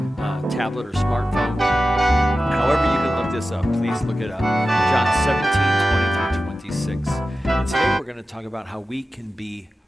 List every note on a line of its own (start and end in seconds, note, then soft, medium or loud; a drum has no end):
0.00 0.17 C3 loud
0.17 0.35 C3 medium
0.17 0.44 D3 soft
0.17 0.55 D3 medium
0.17 0.35 F#3 medium
0.17 0.35 B3 medium
0.17 0.44 C4 medium
0.17 0.35 F#4 loud
0.17 0.45 F#4 medium
0.17 0.45 B4 medium
0.43 0.55 F#3 medium
0.43 0.55 A3 medium
0.43 0.55 B3 medium
0.43 0.55 C4 medium
0.43 0.55 E4 medium
0.55 0.82 D3 medium
0.55 0.82 C4 medium
0.55 0.83 F#4 medium
0.55 0.83 B4 medium
0.94 1.31 G1 loud
0.94 1.21 G2 medium
0.94 1.30 D3 medium
0.94 1.21 F#3 medium
0.94 1.30 G3 medium
0.94 1.31 B3 medium
0.94 1.22 B3 medium
0.94 1.22 D4 medium
0.94 1.31 F#4 loud
1.32 1.69 A1 medium
1.32 1.59 G2 medium
1.32 1.49 D3 medium
1.32 1.43 F#3 medium
1.32 1.59 F#3 medium
1.32 1.49 G3 medium
1.32 1.49 B3 medium
1.32 1.43 B3 medium
1.32 1.60 B3 medium
1.32 1.46 B3 medium
1.32 1.44 D4 medium
1.32 1.60 D4 medium
1.32 1.45 F#4 medium
1.32 1.46 G4 medium
1.32 1.49 A4 medium
1.32 1.46 D5 medium
1.57 1.93 B3 medium
1.57 1.93 D4 loud
1.57 1.94 D4 medium
1.57 1.93 G4 medium
1.57 1.94 G4 medium
1.57 1.94 B4 medium
1.57 1.94 F#5 loud
1.70 2.07 B1 medium
1.70 1.97 G2 medium
1.70 1.97 F#3 medium
1.70 1.98 B3 medium
1.70 1.98 D4 medium
1.96 2.31 B3 loud
1.96 2.32 D4 medium
1.96 2.32 G4 loud
1.96 2.32 G4 medium
1.96 2.33 B4 medium
1.96 2.32 F#5 loud
2.08 2.46 D2 loud
2.08 2.36 G2 medium
2.08 2.36 F#3 medium
2.08 2.36 B3 medium
2.08 2.36 D4 medium
2.34 3.20 G3 medium
2.34 3.20 B3 medium
2.34 3.47 C#4 medium
2.34 3.45 E4 medium
2.34 3.21 G4 medium
2.34 3.21 B4 medium
2.34 3.47 E5 loud
2.46 2.84 C#2 medium
2.46 2.74 C#3 medium
2.46 2.74 G3 medium
2.46 2.75 B3 medium
2.46 2.75 E4 medium
2.85 3.23 E2 loud
2.85 3.12 C#3 medium
2.85 3.12 G3 medium
2.85 3.12 B3 medium
2.85 3.13 E4 medium
3.11 3.60 C#3 loud
3.11 3.60 F#3 medium
3.11 3.59 A#3 medium
3.11 3.59 E4 loud
3.23 3.50 F#2 medium
3.23 3.61 F#2 loud
3.23 3.51 E3 medium
3.23 3.51 A#3 medium
3.23 3.52 C#4 medium
3.62 3.89 F#2 medium
3.62 4.00 A#2 loud
3.62 3.89 E3 medium
3.62 3.89 A#3 medium
3.62 3.90 C#4 medium
3.86 3.95 D3 loud
3.86 3.96 A3 medium
3.86 3.96 B3 loud
3.86 3.96 F#4 loud
4.01 4.27 B2 medium
4.01 4.24 B2 medium
4.01 4.27 F#3 medium
4.01 4.28 A3 medium
4.01 4.29 D4 medium
4.27 muted upright bass stroke soft
4.39 4.76 A2 loud
4.39 4.65 B2 medium
4.39 4.66 F#3 medium
4.39 4.63 A3 medium
4.39 4.66 A3 medium
4.39 4.63 D4 medium
4.39 4.67 D4 medium
4.39 4.64 D4 medium
4.39 4.63 F#4 medium
4.39 4.64 A4 medium
4.39 4.64 B4 medium
4.39 4.64 F#5 loud
4.66 5.00 D3 medium
4.66 5.00 F#3 medium
4.66 5.01 A3 loud
4.66 5.01 F#4 loud
4.66 5.01 B4 loud
4.66 5.01 D5 loud
4.66 5.01 A5 loud
4.77 5.14 F#2 medium
4.77 5.04 B2 medium
4.77 5.36 D3 loud
4.77 5.04 F#3 medium
4.77 5.35 A3 medium
4.77 5.05 A3 medium
4.77 5.36 B3 medium
4.77 5.05 D4 medium
4.77 5.35 F#4 loud
5.03 5.39 D3 loud
5.03 5.39 F#3 loud
5.03 5.39 A3 loud
5.03 5.39 F#4 medium
5.03 5.39 B4 medium
5.03 5.39 D5 medium
5.03 5.39 A5 loud
5.15 5.39 D2 loud
5.15 5.42 B2 medium
5.15 5.43 F#3 medium
5.15 5.43 A3 medium
5.15 5.43 D4 medium
5.41 6.52 B3 medium
5.41 6.52 D4 medium
5.41 6.52 F4 medium
5.41 6.52 G4 medium
5.41 6.53 B4 medium
5.41 6.53 D5 medium
5.41 6.53 G5 loud
5.41 muted upright bass stroke soft
5.54 5.90 G2 medium
5.54 5.81 G2 medium
5.54 5.81 F3 medium
5.54 5.82 B3 medium
5.54 5.82 D4 medium
5.78 6.14 D3 loud
5.78 6.15 G3 medium
5.78 6.15 B3 medium
5.78 6.15 F4 loud
5.91 6.28 F2 loud
5.91 6.19 G2 medium
5.91 6.19 F3 medium
5.91 6.19 B3 medium
5.91 6.20 D4 medium
6.16 6.25 D3 loud
6.16 6.25 G3 loud
6.16 6.25 B3 loud
6.16 6.25 E4 loud
6.30 6.53 E2 medium
6.30 6.57 G2 medium
6.30 6.57 F3 medium
6.30 6.58 B3 medium
6.30 6.58 D4 medium
6.55 muted upright bass stroke soft
6.69 7.06 D2 loud
6.69 6.95 G2 medium
6.69 6.96 F3 medium
6.69 6.96 B3 medium
6.69 6.96 D4 medium
7.06 7.44 C2 medium
7.06 7.33 C3 medium
7.06 7.24 C3 medium
7.06 7.23 G3 medium
7.06 7.34 G3 medium
7.06 7.23 B3 medium
7.06 7.34 B3 medium
7.06 7.24 E4 loud
7.06 7.34 E4 medium
7.45 7.68 B1 loud
7.45 7.71 C3 medium
7.45 7.72 G3 medium
7.45 7.57 G3 medium
7.45 7.72 B3 medium
7.45 7.57 B3 medium
7.45 7.58 C4 medium
7.45 7.72 E4 medium
7.45 7.58 E4 medium
7.45 7.59 G4 medium
7.45 7.59 B4 medium
7.45 7.58 E5 medium
7.71 8.00 B2 medium
7.71 8.00 E4 loud
7.71 8.00 G4 medium
7.71 8.00 B4 loud
7.71 8.00 C5 loud
7.71 8.00 G5 loud
7.71 muted upright bass stroke soft
7.83 8.00 G1 medium
7.83 8.00 C3 soft
7.83 8.00 G3 medium
7.83 8.00 B3 medium
7.83 8.00 E4 medium